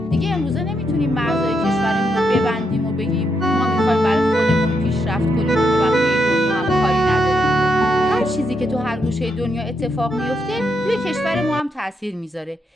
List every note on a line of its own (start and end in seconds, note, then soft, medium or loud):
0.00 0.14 A2 soft
0.00 0.14 D3 soft
0.00 0.14 F#3 soft
0.00 0.14 A3 soft
0.11 2.30 E2 soft
0.11 2.32 E2 medium
0.11 2.32 D3 medium
0.11 2.32 G3 medium
0.49 1.93 B2 soft
0.88 2.30 D3 soft
1.25 1.97 B3 soft
1.25 1.63 E4 medium
1.62 2.32 G3 soft
1.62 2.19 G4 medium
1.98 2.33 B3 soft
2.16 2.50 A4 medium
2.34 4.45 F#2 medium
2.34 4.47 F#2 medium
2.34 4.47 E3 medium
2.34 6.64 A3 medium
2.70 4.09 C#3 soft
3.06 4.44 E3 medium
3.41 4.12 C#4 soft
3.41 3.78 F#4 medium
3.78 4.47 A3 medium
3.78 4.33 A4 medium
4.13 4.47 C#4 medium
4.33 4.64 B4 medium
4.48 6.63 E2 medium
4.48 6.65 E2 medium
4.48 6.65 C#3 medium
4.48 6.65 B3 medium
4.84 6.26 B2 soft
5.18 6.63 E3 medium
5.48 5.54 B4 medium
5.54 6.28 E4 medium
5.54 5.93 A4 medium
5.91 6.65 C#4 medium
5.91 6.51 B4 loud
6.29 6.66 E4 medium
6.49 6.60 G4 medium
6.62 6.68 G4 medium
6.67 8.99 D2 medium
6.67 8.97 D2 medium
6.67 8.99 A2 medium
6.67 8.99 F#3 medium
6.67 8.18 F#4 medium
7.06 8.58 A2 soft
7.43 8.97 D3 soft
7.81 8.60 A3 soft
7.81 8.00 A5 medium
8.01 8.20 F#5 medium
8.20 8.98 F#3 soft
8.20 8.58 D5 medium
8.62 9.00 A3 soft
8.62 8.98 C#5 soft
9.01 11.28 E2 soft
9.41 10.91 B2 soft
9.79 11.28 D3 soft
10.11 10.18 A4 soft
10.18 10.93 B3 soft
10.18 10.58 G4 medium
10.57 11.30 G3 soft
10.57 11.16 B4 medium
10.95 11.31 B3 soft
11.15 11.33 C#5 medium
11.33 11.60 B2 soft
11.33 11.60 D5 medium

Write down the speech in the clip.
دیگه امروزه نمی‌تونیم مرزهای کشورمون رو ببندیم و بگیم ما می‌خوایم برای خودمون پیشرفت کنیم و به بقیه دنیا هم کاری نداریم. هر چیزی که تو هر گوشه دنیا اتفاق میفته روی کشور ما هم تاثیر می‌ذاره.